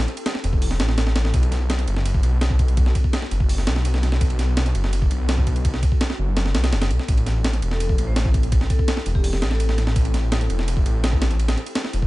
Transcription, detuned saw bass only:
0.44 E1
0.80 A1
0.98 A1
1.34 B1
1.88 F#1
2.24 B1
3.31 F#1
3.67 B1
4.21 B1
4.75 F#1
5.11 B1
6.19 F#1
6.55 B1
6.73 F#1
6.91 B1
7.09 A1
7.63 E1
7.98 A1
9.06 E1
9.42 A1
9.96 A1
10.50 E1
10.86 A1
11.94 E1

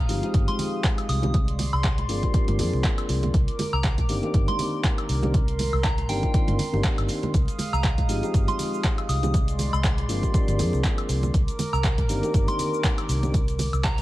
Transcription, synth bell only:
0.48 C6
1.09 D#6
1.73 C6
3.73 A#5
4.48 C6
5.84 A#5
6.09 G5
7.73 A#5
8.48 C6
9.09 D#6
9.73 C6
11.73 A#5
12.48 C6
13.84 A#5

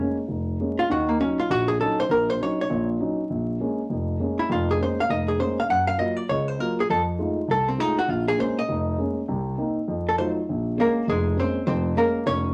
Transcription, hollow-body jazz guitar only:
Already playing: C#4 C#5
0.79 F4
0.91 F#4
1.09 A#3
1.21 C#4
1.39 F4
1.51 F#4
1.68 G#4
1.81 A4
2.00 C5
2.11 A#4
2.30 C5
2.43 C#5
2.61 C#5
4.39 E4
4.52 F4
4.71 G#4
4.83 C5
5.00 F5
5.10 D#5
5.28 G#4
5.40 C5
5.60 F5
5.70 F#5
5.87 F5
5.99 D#5
6.16 D5
6.29 C#5
6.48 C5
6.60 A#4
6.80 G#4
6.90 A4
7.51 A4
7.68 C4
7.80 D#4
7.99 F#4
8.11 F4
8.28 G#4
8.40 C5
8.59 D#5
10.09 A4
10.18 C5
10.80 A#3 A#4
11.09 G#3 G#4
11.40 C4 C5
11.67 C4 C5
11.97 A#3 A#4
12.27 C#4 C#5

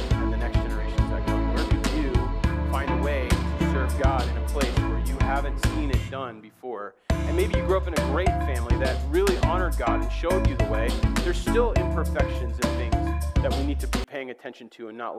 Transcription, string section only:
Already playing: A3 E4
0.10 C#3 E3
2.44 F3 D4
4.77 C#3 E3

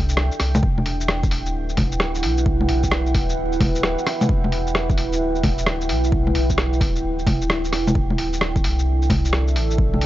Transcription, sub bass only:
Already playing: C2
0.40 C2
0.63 E1
1.32 D1
2.23 B1
2.69 B1
3.15 D1
4.29 E1
4.98 D1
5.90 B1
6.35 B1
6.81 D1
7.04 D1
7.73 E1
7.95 D1
8.64 C2
9.56 A1
10.01 A1

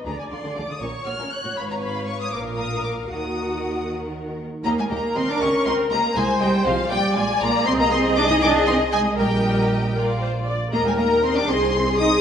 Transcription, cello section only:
0.06 D3
0.31 D3
0.44 D3
0.56 D3
0.69 D3
0.81 A#2
1.07 A#2
1.19 A#2
1.44 A#2
1.57 G#2
2.32 A#2
3.09 D#3
4.65 A#3
4.78 G#3
4.90 A#3
5.15 C4
5.28 D4
5.41 C#4
5.66 C4
5.91 A#3
6.15 G#3
6.41 G3
6.65 F3
6.91 G3
7.15 G#3
7.41 A#3
7.66 C4
7.79 A#3
7.91 C4
8.16 D4
8.29 D#4
8.42 D4
8.67 C4
8.93 G#3
9.19 G3
10.72 A#3
10.85 G#3
10.98 A#3
11.24 C4
11.36 D4
11.49 C4
12.00 D#4

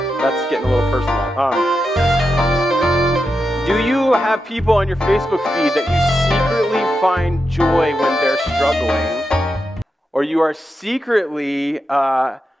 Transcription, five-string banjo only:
0.19 C4 D#4 G4 A#4
1.07 D4 F4 G4 A#4
1.51 D4 F4 G4 A#4
2.38 C4 D#4 F4 A#4
2.82 C4 D#4 F4 A4
3.69 A#3 D4 F4 A4
4.13 A#3 D4 F4 A4
5.00 C4 D4 F4 A4 C5
5.45 C4 D4 F4 A4 C5
6.30 C4 D4 F4 A4 C5
6.74 C4 D4 F4 A4 C5
7.60 C4 D4 F4 A4 C5
8.02 C4 D4 F4 A4 C5
8.89 C#4 D#4 G4 A#4 C#5
9.30 C#4 D#4 G4 A#4 C#5

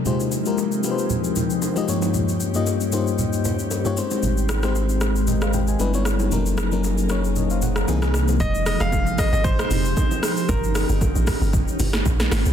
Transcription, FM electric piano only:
0.06 G#3 D#4 F4 G4 C5
0.46 G#3 D#4 F4 G4 A#4
0.84 G#3 D#4 F4 G4 B4
0.91 C5
1.76 G#3 D#4 F4 G4 D#5
1.88 G2 A#3 D#4 F4 G4 C#5
2.55 G2 A#3 D#4 F4 G4 D#5
2.92 G2 A#3 D#4 F4 G4 C5
3.85 G2 A#3 D#4 F4 G4 C#5
3.97 G#3 C4 D#4 G4 C5
4.63 G#3 C4 D#4 G4 C5
5.28 A#4 D#5
5.42 C5 F5
5.54 C5 G5
5.68 D#5 G#5
5.79 G3 B3 D4 E4 B4
5.94 G3 B3 D4 E4 C#5
6.32 F#3 A#3 C#4 D#4 A#4
6.72 F#3 A#3 C#4 D#4 A#4
7.10 F#3 A#3 C#4 D#4 C#5
7.36 A#4 D#5
7.51 C5 F5
7.63 C#5 F#5
7.77 F5 A#5
7.88 E3 A#3 C4 D#4 G#4
8.02 E3 A#3 C4 D#4 G#4

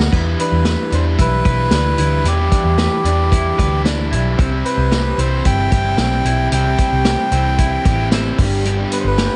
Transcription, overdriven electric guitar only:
0.12 E2 B2 E3 G3 D4 E4
0.24 E3 G3 D4 E4
0.91 E3 G3 D4 E4
1.44 E3 G3 D4 E4
1.71 E3 G3 D4 E4
1.98 E3 G3 D4 E4
2.25 E2 B2 E3 G3 D4 E4
2.38 E3 G3 D4 E4
3.04 E3 G3 D4 E4
3.57 E3 G3 D4 E4
3.84 E3 G3 D4 E4
4.12 E3 G3 D4 E4
4.37 C3 E3 G3 C4 E4
4.51 G3 C4 E4
5.17 E3 G3 C4 E4
5.70 E3 G3 C4 E4
5.98 E3 G3 C4 E4
6.24 E3 G3 C4 E4
6.51 C3 E3 G3 C4 E4
6.64 G3 C4 E4
7.31 E3 G3 C4 E4
7.84 E3 G3 C4 E4
8.10 E3 G3 C4 E4
8.37 G3 B3 D4 G4
8.65 G2 D3 G3 B3 D4 G4
8.77 G3 B3 D4 G4

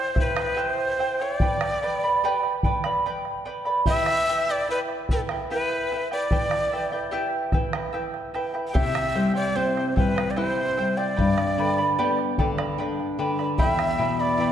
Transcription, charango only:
Already playing: E4 C5 E5 G5
0.15 E4 C5 E5 G5
0.36 E4 C5 G5
0.56 E4 G4 C5 E5 G5
0.99 E4 C5 E5 G5
1.21 E4 C5 G5
1.41 B4 D5 G5 B5
1.82 B4 D5 G5 B5
2.04 B4 D5 B5
2.24 G4 B4 D5 G5 B5
2.64 B4 D5 G5 B5
2.85 B4 D5 B5
3.06 B4 D5 G5 B5
3.45 B4 D5 G5 B5
3.65 B4 D5 B5
3.86 E4 G4 B4 E5 G5
4.28 E4 B4 E5 G5
4.49 E4 B4 G5
4.69 E4 B4 E5 G5
5.11 E4 B4 E5 G5
5.31 E4 B4 G5
5.50 E4 G4 B4 E5 G5
5.91 E4 B4 E5 G5
6.12 E4 B4 G5
6.31 E4 B4 E5 G5
6.72 E4 B4 E5 G5
6.92 E4 B4 G5
7.11 E4 G4 B4 E5 G5
7.53 E4 B4 E5 G5
7.74 E4 B4 G5
7.93 E4 B4 E5 G5
8.34 E4 B4 E5 G5
8.54 E4 B4 G5
8.73 E4 G4 C5 E5 G5
9.14 E4 C5 E5 G5
9.34 E4 C5 G5
9.54 E4 C5 E5 G5
9.96 E4 C5 E5 G5
10.16 E4 C5 G5
10.36 E4 G4 C5 E5 G5
10.77 E4 C5 E5 G5
10.97 E4 C5 G5
11.16 B4 D5 G5 B5
11.58 B4 D5 G5 B5
11.78 B4 D5 B5
11.98 G4 B4 D5 G5 B5
12.39 B4 D5 G5 B5
12.58 B4 D5 B5
12.78 B4 D5 G5 B5
13.19 B4 D5 G5 B5
13.39 B4 D5 B5
13.58 E4 G4 E5 G5 B5
13.98 E4 E5 G5 B5
14.20 E4 E5 B5
14.40 E4 E5 G5 B5

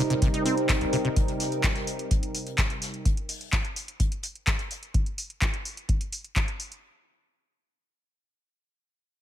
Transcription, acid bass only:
0.10 C3
0.22 C3
0.34 D#4
0.46 C4
0.69 C3
0.81 C2
0.93 C3
1.05 C3

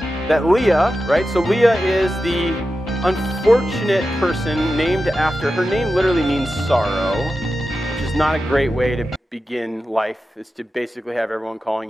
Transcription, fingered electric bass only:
0.02 C2
0.30 C2
0.60 C2
1.16 C2
1.44 A#2
1.74 D#2
2.01 C2
2.30 C2
2.59 C2
2.88 C2
3.45 C2
3.74 A#2
4.02 D#2
4.30 A1
4.59 A#1
4.86 A#1
5.15 A#1
5.43 A#2
5.72 A#1
6.01 A#1
6.27 A#1
6.56 F2
6.85 A#1
7.14 A#1
7.42 A#1
7.70 A#1
7.98 F1
8.27 D#2
8.54 G#1
8.83 A#1
9.12 C2

